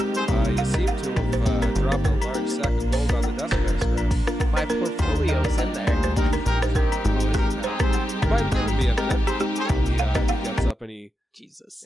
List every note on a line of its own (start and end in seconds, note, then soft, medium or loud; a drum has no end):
0.00 2.60 D#3 medium
0.00 0.24 G3 medium
0.00 0.19 G#3 medium
0.00 0.26 G#3 medium
0.00 0.19 C4 medium
0.00 0.26 C4 medium
0.00 0.19 D#4 medium
0.00 0.19 G4 medium
0.00 2.60 G4 medium
0.15 0.23 C4 medium
0.15 0.23 G#4 medium
0.15 0.23 C5 loud
0.15 shaker medium
0.28 0.80 C2 loud
0.28 2.61 G3 medium
0.28 0.48 A#3 medium
0.28 7.01 A#3 medium
0.28 0.48 C4 medium
0.28 2.61 C4 medium
0.28 0.49 D#4 medium
0.28 0.49 G4 loud
0.28 kick loud
0.28 high agogo medium
0.28 shaker medium
0.45 shaker medium
0.57 0.66 F5 medium
0.57 shaker soft
0.74 0.92 A#3 medium
0.74 0.92 C4 medium
0.74 0.92 D#4 medium
0.74 0.92 G4 medium
0.74 0.82 D#5 medium
0.74 kick loud
0.74 cross-stick loud
0.74 high agogo medium
0.74 shaker medium
0.87 0.96 F5 medium
0.87 low woodblock medium
0.87 shaker medium
1.04 shaker medium
1.16 1.68 A#1 medium
1.16 1.37 A#3 medium
1.16 1.37 C4 medium
1.16 1.37 D#4 medium
1.16 1.37 G4 medium
1.16 1.25 D#5 medium
1.16 kick loud
1.16 cross-stick loud
1.16 high agogo medium
1.16 shaker medium
1.32 1.41 C5 medium
1.32 shaker medium
1.46 1.66 A#3 loud
1.46 1.66 C4 medium
1.46 1.66 D#4 medium
1.46 1.66 G4 loud
1.46 kick medium
1.46 shaker medium
1.62 1.70 A#4 medium
1.62 high agogo medium
1.62 shaker medium
1.75 2.15 G1 loud
1.75 shaker medium
1.91 2.10 A#3 medium
1.91 2.10 C4 medium
1.91 2.10 D#4 medium
1.91 2.10 G4 medium
1.91 2.00 C5 medium
1.91 cross-stick loud
1.91 shaker medium
2.05 2.13 A#4 medium
2.05 kick medium
2.05 low woodblock medium
2.05 shaker medium
2.21 high agogo medium
2.21 shaker medium
2.34 2.54 A#3 medium
2.34 2.54 C4 medium
2.34 2.54 D#4 medium
2.34 2.55 G4 medium
2.34 shaker medium
2.50 shaker medium
2.63 3.15 A#1 loud
2.63 4.97 F3 medium
2.63 2.84 A#3 medium
2.63 2.84 D4 medium
2.63 7.01 D4 medium
2.63 2.84 F4 medium
2.63 2.84 A#4 loud
2.63 2.72 D5 loud
2.63 kick loud
2.63 high agogo medium
2.63 shaker medium
2.80 shaker medium
2.93 3.01 C5 medium
2.93 open hi-hat soft
2.93 shaker soft
3.09 3.27 A#3 medium
3.09 3.27 D4 medium
3.09 3.27 F4 medium
3.09 3.28 A#4 medium
3.09 kick loud
3.09 cross-stick loud
3.09 high agogo medium
3.09 shaker medium
3.23 low woodblock medium
3.23 shaker medium
3.39 shaker medium
3.52 3.78 F1 loud
3.52 3.72 A#3 medium
3.52 3.72 D4 medium
3.52 3.72 F4 medium
3.52 3.72 A#4 medium
3.52 3.60 C5 medium
3.52 kick loud
3.52 cross-stick medium
3.52 clap loud
3.52 high agogo medium
3.52 shaker soft
3.68 shaker medium
3.81 4.21 A#1 loud
3.81 4.01 A#3 loud
3.81 4.02 D4 medium
3.81 4.02 F4 medium
3.81 3.90 A#4 medium
3.81 4.02 A#4 loud
3.81 kick loud
3.81 shaker medium
3.98 high agogo medium
3.98 shaker medium
4.11 kick medium
4.11 open hi-hat medium
4.11 shaker medium
4.27 4.45 A#3 medium
4.27 4.45 D4 medium
4.27 4.45 F4 medium
4.27 4.45 A#4 medium
4.27 cross-stick loud
4.27 shaker medium
4.40 kick medium
4.40 cross-stick loud
4.40 low woodblock medium
4.40 shaker medium
4.57 4.65 C5 medium
4.57 high agogo medium
4.57 shaker medium
4.69 4.90 A#3 medium
4.69 4.90 D4 medium
4.69 4.90 F4 medium
4.69 4.80 A#4 medium
4.69 4.90 A#4 medium
4.69 shaker soft
4.85 shaker medium
4.99 5.50 D#2 loud
4.99 7.03 G3 medium
4.99 5.19 A#3 medium
4.99 5.19 D4 medium
4.99 10.71 D#4 medium
4.99 5.19 D#4 medium
4.99 5.12 F4 loud
4.99 10.71 G4 medium
4.99 5.19 G4 loud
4.99 5.12 G#4 loud
4.99 5.12 C5 loud
4.99 kick loud
4.99 high agogo medium
4.99 shaker medium
5.15 shaker medium
5.28 5.41 D#4 medium
5.28 5.41 G4 medium
5.28 5.41 A#4 medium
5.28 5.37 D#5 medium
5.28 shaker soft
5.44 5.63 A#3 medium
5.44 5.63 D4 medium
5.44 5.63 D#4 medium
5.44 5.68 G4 medium
5.44 5.63 G4 medium
5.44 5.68 A#4 medium
5.44 5.68 D5 loud
5.44 5.53 D5 medium
5.44 kick medium
5.44 cross-stick loud
5.44 high agogo medium
5.44 shaker medium
5.58 5.68 D#5 medium
5.58 low woodblock medium
5.58 shaker medium
5.74 shaker medium
5.87 6.39 D2 medium
5.87 6.07 A#3 medium
5.87 6.07 D4 medium
5.87 6.08 D#4 medium
5.87 6.11 F4 medium
5.87 6.08 G4 medium
5.87 6.11 G#4 medium
5.87 6.11 C5 loud
5.87 5.95 D5 medium
5.87 kick loud
5.87 cross-stick loud
5.87 high agogo medium
5.87 shaker soft
6.03 6.12 C5 medium
6.03 shaker medium
6.16 6.37 A#3 loud
6.16 6.37 D4 medium
6.16 6.30 D#4 medium
6.16 6.37 D#4 medium
6.16 6.30 G4 medium
6.16 6.37 G4 loud
6.16 6.29 A#4 medium
6.16 kick loud
6.16 shaker medium
6.33 6.41 A#4 medium
6.33 high agogo medium
6.33 shaker medium
6.46 6.86 A#1 medium
6.46 6.59 D#4 loud
6.46 6.59 G4 loud
6.46 6.59 A#4 loud
6.46 shaker medium
6.62 6.80 A#3 medium
6.62 6.80 D4 medium
6.62 6.81 D#4 medium
6.62 6.81 G4 medium
6.62 6.71 C5 medium
6.62 cross-stick loud
6.62 shaker medium
6.75 7.18 C4 medium
6.75 7.18 D#4 medium
6.75 7.18 G4 medium
6.75 6.94 A#4 medium
6.75 kick medium
6.75 low woodblock medium
6.75 shaker medium
6.92 high agogo medium
6.92 shaker medium
7.05 7.56 G#1 loud
7.05 9.67 G3 medium
7.05 7.25 G#3 medium
7.05 9.67 G#3 medium
7.05 7.25 C4 medium
7.05 9.67 C4 medium
7.05 7.25 D#4 medium
7.05 7.25 G4 medium
7.05 shaker soft
7.20 shaker medium
7.34 7.54 G#3 loud
7.34 7.54 C4 medium
7.34 7.47 D#4 loud
7.34 7.54 D#4 medium
7.34 7.47 G4 loud
7.34 7.55 G4 loud
7.34 7.43 G#4 loud
7.34 7.47 A#4 loud
7.34 kick loud
7.34 high agogo medium
7.34 shaker medium
7.50 shaker medium
7.63 7.77 C4 medium
7.63 7.77 D#4 medium
7.63 7.77 G#4 medium
7.63 7.72 C5 medium
7.63 shaker soft
7.80 7.98 G#3 medium
7.80 7.98 C4 medium
7.80 8.03 C4 medium
7.80 7.98 D#4 medium
7.80 7.98 G4 medium
7.80 8.04 G#4 medium
7.80 8.03 C5 loud
7.80 kick medium
7.80 cross-stick loud
7.80 high agogo medium
7.80 shaker medium
7.93 low woodblock medium
7.93 shaker medium
8.09 shaker medium
8.22 8.48 G1 loud
8.22 8.43 G#3 medium
8.22 8.43 C4 medium
8.22 8.46 D#4 medium
8.22 8.43 D#4 medium
8.22 8.46 G4 medium
8.22 8.43 G4 medium
8.22 8.46 A#4 medium
8.22 8.31 A#4 medium
8.22 kick loud
8.22 cross-stick loud
8.22 high agogo medium
8.22 shaker soft
8.38 shaker medium
8.52 8.92 G#1 loud
8.52 8.72 G#3 loud
8.52 8.72 C4 medium
8.52 8.65 C4 medium
8.52 8.72 D#4 medium
8.52 8.65 D#4 medium
8.52 8.72 G4 loud
8.52 8.65 G#4 loud
8.52 8.60 G#4 medium
8.52 kick loud
8.52 shaker medium
8.68 high agogo medium
8.68 shaker medium
8.81 kick medium
8.81 shaker medium
8.97 9.16 G#3 medium
8.97 9.16 C4 medium
8.97 9.16 D#4 medium
8.97 9.08 D#4 medium
8.97 9.08 G4 medium
8.97 9.16 G4 medium
8.97 9.08 A#4 medium
8.97 cross-stick loud
8.97 shaker medium
9.10 kick medium
9.10 cross-stick loud
9.10 low woodblock medium
9.10 shaker medium
9.27 9.38 C4 medium
9.27 9.35 G4 medium
9.27 9.38 G#4 medium
9.27 9.38 C5 medium
9.27 high agogo medium
9.27 shaker medium
9.40 9.60 G#3 medium
9.40 9.60 C4 medium
9.40 9.60 D#4 medium
9.40 9.60 G4 medium
9.40 9.49 G4 medium
9.40 shaker soft
9.56 9.67 C4 medium
9.56 9.67 G#4 medium
9.56 9.67 C5 loud
9.56 shaker medium
9.69 10.21 C2 loud
9.69 10.71 G3 medium
9.69 9.90 A#3 loud
9.69 10.71 A#3 medium
9.69 9.90 C4 medium
9.69 10.71 C4 medium
9.69 9.90 D#4 medium
9.69 9.90 G4 loud
9.69 kick loud
9.69 high agogo medium
9.69 shaker medium
9.86 shaker medium
9.98 10.07 F5 medium
9.98 shaker soft
10.15 10.33 A#3 medium
10.15 10.33 C4 medium
10.15 10.33 D#4 medium
10.15 10.33 G4 medium
10.15 10.23 D#5 medium
10.15 kick medium
10.15 cross-stick loud
10.15 high agogo medium
10.15 shaker medium
10.28 10.37 F5 medium
10.28 low woodblock medium
10.28 shaker medium
10.45 shaker medium
10.57 10.71 A#1 medium
10.57 10.71 A#3 medium
10.57 10.71 C4 medium
10.57 10.71 D#4 medium
10.57 10.71 G4 medium
10.57 10.66 D#5 medium
10.57 kick loud
10.57 cross-stick loud
10.57 high agogo medium
10.57 shaker soft